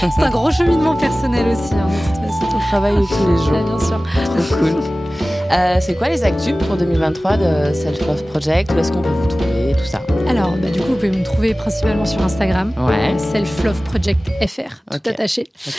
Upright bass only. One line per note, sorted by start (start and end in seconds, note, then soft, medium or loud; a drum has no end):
0.00 0.29 F#1 medium
0.32 0.98 A1 medium
1.02 1.35 B1 medium
1.35 1.69 D2 medium
1.72 2.38 E2 loud
2.41 3.08 B1 medium
3.11 3.77 A1 loud
3.81 4.47 E2 medium
4.50 5.17 D2 medium
5.21 5.54 F#2 medium
5.56 5.89 D2 medium
5.90 6.57 E2 medium
6.60 7.13 D2 loud
7.16 muted upright bass stroke soft
7.30 7.96 E2 medium
8.00 8.66 D2 medium
8.70 9.36 D#2 loud
9.39 9.92 C2 medium
9.96 muted upright bass stroke soft
10.09 10.75 D2 loud
10.79 11.12 A1 medium
11.14 11.47 B1 medium
11.49 12.15 A1 medium
12.19 12.85 C#2 medium
12.88 13.54 D2 medium
13.58 13.91 C#2 medium
13.93 14.26 E2 medium
14.28 14.46 D2 medium